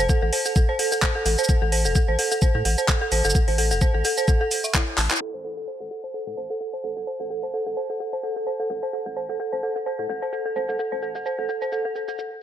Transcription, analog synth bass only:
0, 0, Header, 1, 2, 480
1, 0, Start_track
1, 0, Key_signature, 0, "minor"
1, 0, Tempo, 465116
1, 1538, Time_signature, 4, 2, 24, 8
1, 12820, End_track
2, 0, Start_track
2, 0, Title_t, "Analog synth bass"
2, 0, Program_c, 0, 38
2, 230, Note_on_c, 0, 33, 79
2, 317, Note_off_c, 0, 33, 0
2, 1298, Note_on_c, 0, 33, 95
2, 1405, Note_off_c, 0, 33, 0
2, 1670, Note_on_c, 0, 33, 97
2, 1910, Note_on_c, 0, 28, 91
2, 1926, Note_off_c, 0, 33, 0
2, 1997, Note_off_c, 0, 28, 0
2, 2151, Note_on_c, 0, 33, 79
2, 2237, Note_off_c, 0, 33, 0
2, 2631, Note_on_c, 0, 45, 94
2, 2717, Note_off_c, 0, 45, 0
2, 2738, Note_on_c, 0, 33, 107
2, 2845, Note_off_c, 0, 33, 0
2, 3218, Note_on_c, 0, 33, 98
2, 3325, Note_off_c, 0, 33, 0
2, 3351, Note_on_c, 0, 31, 83
2, 3437, Note_off_c, 0, 31, 0
2, 3590, Note_on_c, 0, 33, 96
2, 3830, Note_on_c, 0, 28, 90
2, 3846, Note_off_c, 0, 33, 0
2, 3917, Note_off_c, 0, 28, 0
2, 4070, Note_on_c, 0, 33, 77
2, 4157, Note_off_c, 0, 33, 0
2, 5137, Note_on_c, 0, 33, 96
2, 5245, Note_off_c, 0, 33, 0
2, 5510, Note_on_c, 0, 33, 90
2, 5750, Note_on_c, 0, 28, 80
2, 5765, Note_off_c, 0, 33, 0
2, 5837, Note_off_c, 0, 28, 0
2, 5990, Note_on_c, 0, 33, 74
2, 6077, Note_off_c, 0, 33, 0
2, 6470, Note_on_c, 0, 45, 86
2, 6557, Note_off_c, 0, 45, 0
2, 6577, Note_on_c, 0, 33, 98
2, 6684, Note_off_c, 0, 33, 0
2, 7057, Note_on_c, 0, 33, 88
2, 7165, Note_off_c, 0, 33, 0
2, 7190, Note_on_c, 0, 31, 77
2, 7277, Note_off_c, 0, 31, 0
2, 7430, Note_on_c, 0, 33, 88
2, 7670, Note_on_c, 0, 28, 80
2, 7686, Note_off_c, 0, 33, 0
2, 7757, Note_off_c, 0, 28, 0
2, 7910, Note_on_c, 0, 33, 75
2, 7997, Note_off_c, 0, 33, 0
2, 8977, Note_on_c, 0, 33, 88
2, 9085, Note_off_c, 0, 33, 0
2, 9350, Note_on_c, 0, 33, 90
2, 9589, Note_on_c, 0, 28, 81
2, 9605, Note_off_c, 0, 33, 0
2, 9676, Note_off_c, 0, 28, 0
2, 9830, Note_on_c, 0, 33, 74
2, 9917, Note_off_c, 0, 33, 0
2, 10309, Note_on_c, 0, 45, 84
2, 10396, Note_off_c, 0, 45, 0
2, 10417, Note_on_c, 0, 33, 100
2, 10524, Note_off_c, 0, 33, 0
2, 10897, Note_on_c, 0, 33, 94
2, 11004, Note_off_c, 0, 33, 0
2, 11030, Note_on_c, 0, 31, 77
2, 11117, Note_off_c, 0, 31, 0
2, 11269, Note_on_c, 0, 33, 92
2, 11509, Note_on_c, 0, 28, 80
2, 11525, Note_off_c, 0, 33, 0
2, 11597, Note_off_c, 0, 28, 0
2, 11750, Note_on_c, 0, 33, 73
2, 11837, Note_off_c, 0, 33, 0
2, 12820, End_track
0, 0, End_of_file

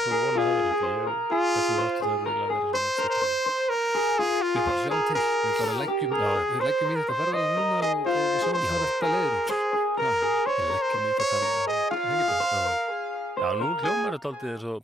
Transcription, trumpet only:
0, 0, Header, 1, 2, 480
1, 0, Start_track
1, 0, Tempo, 481928
1, 350, Time_signature, 4, 2, 24, 8
1, 14673, End_track
2, 0, Start_track
2, 0, Title_t, "Trumpet"
2, 0, Program_c, 0, 56
2, 0, Note_on_c, 0, 70, 104
2, 376, Note_on_c, 0, 68, 85
2, 391, Note_off_c, 0, 70, 0
2, 1079, Note_off_c, 0, 68, 0
2, 1313, Note_on_c, 0, 65, 120
2, 1985, Note_off_c, 0, 65, 0
2, 2733, Note_on_c, 0, 72, 108
2, 3068, Note_off_c, 0, 72, 0
2, 3088, Note_on_c, 0, 72, 116
2, 3678, Note_on_c, 0, 70, 102
2, 3693, Note_off_c, 0, 72, 0
2, 4169, Note_on_c, 0, 68, 100
2, 4184, Note_off_c, 0, 70, 0
2, 4403, Note_on_c, 0, 65, 96
2, 4418, Note_off_c, 0, 68, 0
2, 4874, Note_off_c, 0, 65, 0
2, 4880, Note_on_c, 0, 68, 87
2, 5109, Note_off_c, 0, 68, 0
2, 5134, Note_on_c, 0, 70, 91
2, 5814, Note_off_c, 0, 70, 0
2, 6092, Note_on_c, 0, 68, 84
2, 6581, Note_on_c, 0, 72, 84
2, 6596, Note_off_c, 0, 68, 0
2, 6930, Note_on_c, 0, 70, 73
2, 6945, Note_off_c, 0, 72, 0
2, 7066, Note_on_c, 0, 72, 83
2, 7081, Note_off_c, 0, 70, 0
2, 7305, Note_on_c, 0, 75, 97
2, 7320, Note_off_c, 0, 72, 0
2, 7783, Note_off_c, 0, 75, 0
2, 7792, Note_on_c, 0, 75, 83
2, 7898, Note_off_c, 0, 75, 0
2, 8026, Note_on_c, 0, 72, 95
2, 8471, Note_off_c, 0, 72, 0
2, 8497, Note_on_c, 0, 72, 90
2, 8981, Note_on_c, 0, 70, 85
2, 8996, Note_off_c, 0, 72, 0
2, 9461, Note_off_c, 0, 70, 0
2, 9467, Note_on_c, 0, 68, 88
2, 9802, Note_off_c, 0, 68, 0
2, 9944, Note_on_c, 0, 70, 100
2, 10422, Note_on_c, 0, 73, 95
2, 10437, Note_off_c, 0, 70, 0
2, 10775, Note_on_c, 0, 72, 100
2, 10790, Note_off_c, 0, 73, 0
2, 11143, Note_off_c, 0, 72, 0
2, 11150, Note_on_c, 0, 73, 110
2, 11597, Note_off_c, 0, 73, 0
2, 11630, Note_on_c, 0, 75, 96
2, 11854, Note_off_c, 0, 75, 0
2, 11867, Note_on_c, 0, 77, 114
2, 13271, Note_off_c, 0, 77, 0
2, 13785, Note_on_c, 0, 80, 87
2, 14012, Note_off_c, 0, 80, 0
2, 14673, End_track
0, 0, End_of_file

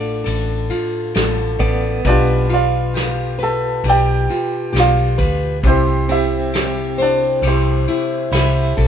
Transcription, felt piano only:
0, 0, Header, 1, 2, 480
1, 0, Start_track
1, 0, Tempo, 896861
1, 1099, Time_signature, 4, 2, 24, 8
1, 4747, End_track
2, 0, Start_track
2, 0, Title_t, "Felt piano"
2, 0, Program_c, 0, 0
2, 1107, Note_on_c, 0, 74, 92
2, 1114, Note_on_c, 0, 65, 68
2, 1114, Note_on_c, 0, 67, 67
2, 1118, Note_on_c, 0, 62, 60
2, 1330, Note_off_c, 0, 65, 0
2, 1330, Note_off_c, 0, 67, 0
2, 1332, Note_off_c, 0, 62, 0
2, 1348, Note_off_c, 0, 74, 0
2, 1355, Note_on_c, 0, 65, 65
2, 1356, Note_on_c, 0, 74, 64
2, 1359, Note_on_c, 0, 77, 86
2, 1805, Note_off_c, 0, 65, 0
2, 1806, Note_off_c, 0, 74, 0
2, 1835, Note_on_c, 0, 69, 75
2, 1837, Note_on_c, 0, 81, 89
2, 1843, Note_off_c, 0, 77, 0
2, 2050, Note_off_c, 0, 69, 0
2, 2075, Note_off_c, 0, 81, 0
2, 2079, Note_on_c, 0, 74, 68
2, 2085, Note_on_c, 0, 67, 66
2, 2085, Note_on_c, 0, 79, 93
2, 2527, Note_off_c, 0, 74, 0
2, 2530, Note_off_c, 0, 67, 0
2, 2561, Note_on_c, 0, 65, 62
2, 2564, Note_on_c, 0, 74, 54
2, 2566, Note_off_c, 0, 79, 0
2, 2566, Note_on_c, 0, 77, 82
2, 2889, Note_off_c, 0, 65, 0
2, 2890, Note_off_c, 0, 74, 0
2, 2891, Note_off_c, 0, 77, 0
2, 3031, Note_on_c, 0, 60, 60
2, 3034, Note_on_c, 0, 64, 60
2, 3035, Note_on_c, 0, 67, 63
2, 3040, Note_on_c, 0, 72, 84
2, 3249, Note_off_c, 0, 60, 0
2, 3250, Note_off_c, 0, 64, 0
2, 3251, Note_off_c, 0, 67, 0
2, 3271, Note_on_c, 0, 64, 63
2, 3272, Note_on_c, 0, 67, 59
2, 3275, Note_on_c, 0, 76, 83
2, 3277, Note_off_c, 0, 72, 0
2, 3724, Note_off_c, 0, 64, 0
2, 3724, Note_off_c, 0, 67, 0
2, 3757, Note_on_c, 0, 62, 59
2, 3757, Note_on_c, 0, 74, 79
2, 3761, Note_off_c, 0, 76, 0
2, 3972, Note_off_c, 0, 62, 0
2, 3995, Note_off_c, 0, 74, 0
2, 3999, Note_on_c, 0, 67, 49
2, 4000, Note_on_c, 0, 64, 52
2, 4001, Note_on_c, 0, 60, 50
2, 4001, Note_on_c, 0, 72, 64
2, 4691, Note_off_c, 0, 64, 0
2, 4691, Note_off_c, 0, 67, 0
2, 4692, Note_off_c, 0, 60, 0
2, 4692, Note_off_c, 0, 72, 0
2, 4747, End_track
0, 0, End_of_file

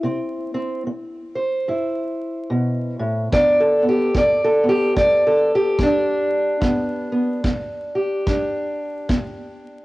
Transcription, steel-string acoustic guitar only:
0, 0, Header, 1, 2, 480
1, 0, Start_track
1, 0, Tempo, 823045
1, 20, Time_signature, 4, 2, 24, 8
1, 5743, End_track
2, 0, Start_track
2, 0, Title_t, "Steel-string acoustic guitar"
2, 0, Program_c, 0, 25
2, 0, Note_on_c, 0, 64, 104
2, 18, Note_on_c, 0, 48, 78
2, 23, Note_on_c, 0, 60, 50
2, 310, Note_off_c, 0, 60, 0
2, 316, Note_on_c, 0, 60, 48
2, 461, Note_off_c, 0, 48, 0
2, 498, Note_off_c, 0, 60, 0
2, 505, Note_on_c, 0, 60, 60
2, 789, Note_on_c, 0, 72, 48
2, 820, Note_off_c, 0, 64, 0
2, 944, Note_off_c, 0, 60, 0
2, 979, Note_on_c, 0, 43, 66
2, 983, Note_on_c, 0, 64, 47
2, 1421, Note_off_c, 0, 43, 0
2, 1457, Note_on_c, 0, 47, 66
2, 1743, Note_off_c, 0, 47, 0
2, 1745, Note_on_c, 0, 45, 62
2, 1916, Note_off_c, 0, 72, 0
2, 1918, Note_off_c, 0, 64, 0
2, 1934, Note_off_c, 0, 45, 0
2, 1936, Note_on_c, 0, 43, 70
2, 1940, Note_on_c, 0, 59, 49
2, 1943, Note_on_c, 0, 74, 112
2, 1944, Note_on_c, 0, 62, 47
2, 2099, Note_off_c, 0, 62, 0
2, 2102, Note_on_c, 0, 69, 79
2, 2228, Note_off_c, 0, 59, 0
2, 2230, Note_on_c, 0, 59, 46
2, 2261, Note_off_c, 0, 74, 0
2, 2267, Note_on_c, 0, 67, 81
2, 2379, Note_off_c, 0, 43, 0
2, 2413, Note_off_c, 0, 59, 0
2, 2415, Note_on_c, 0, 59, 62
2, 2423, Note_off_c, 0, 67, 0
2, 2434, Note_on_c, 0, 74, 92
2, 2580, Note_off_c, 0, 69, 0
2, 2592, Note_on_c, 0, 69, 84
2, 2697, Note_off_c, 0, 59, 0
2, 2704, Note_on_c, 0, 59, 50
2, 2732, Note_off_c, 0, 74, 0
2, 2735, Note_on_c, 0, 67, 87
2, 2888, Note_on_c, 0, 43, 64
2, 2896, Note_off_c, 0, 67, 0
2, 2898, Note_on_c, 0, 74, 116
2, 3065, Note_off_c, 0, 69, 0
2, 3073, Note_on_c, 0, 69, 83
2, 3219, Note_off_c, 0, 74, 0
2, 3240, Note_on_c, 0, 67, 82
2, 3335, Note_off_c, 0, 43, 0
2, 3374, Note_off_c, 0, 59, 0
2, 3381, Note_on_c, 0, 59, 67
2, 3386, Note_off_c, 0, 69, 0
2, 3402, Note_on_c, 0, 62, 106
2, 3822, Note_off_c, 0, 59, 0
2, 3853, Note_on_c, 0, 43, 72
2, 3859, Note_on_c, 0, 59, 52
2, 3869, Note_off_c, 0, 67, 0
2, 4146, Note_off_c, 0, 59, 0
2, 4153, Note_on_c, 0, 59, 44
2, 4298, Note_off_c, 0, 43, 0
2, 4335, Note_off_c, 0, 59, 0
2, 4342, Note_on_c, 0, 59, 63
2, 4637, Note_on_c, 0, 67, 52
2, 4783, Note_off_c, 0, 59, 0
2, 4815, Note_off_c, 0, 62, 0
2, 4818, Note_on_c, 0, 43, 67
2, 4822, Note_on_c, 0, 62, 47
2, 5261, Note_off_c, 0, 43, 0
2, 5301, Note_on_c, 0, 59, 70
2, 5743, Note_off_c, 0, 59, 0
2, 5743, Note_off_c, 0, 62, 0
2, 5743, Note_off_c, 0, 67, 0
2, 5743, End_track
0, 0, End_of_file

